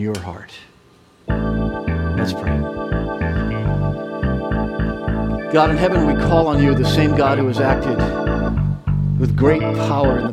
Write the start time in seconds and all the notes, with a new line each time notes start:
1.28 A1 E3 A3 D4 G4
1.73 muted slap bass stroke
1.87 E2
2.17 F#2
2.46 D2
2.76 muted slap bass stroke
2.91 A1
3.21 E2
3.35 A1
3.50 A2
3.65 G1
4.23 C2
4.51 A1
4.79 A1
4.94 muted slap bass stroke
5.07 A1
5.38 D5
5.66 A1
5.95 A1 E3 A3 D4 G4
6.24 G1
6.39 muted slap bass stroke
6.53 G1 E3 A3 D4 A4
6.83 E3 A3 D4 G4
7.26 A2
7.55 E3 A3 D4 F#4
7.69 A1
7.84 muted slap bass stroke
7.98 A1
8.26 A1
8.56 G1
8.87 G1
9.44 E3 A3 D4 E4
9.60 A2
10.03 A1 E3 A3 D4 G4
10.19 muted slap bass stroke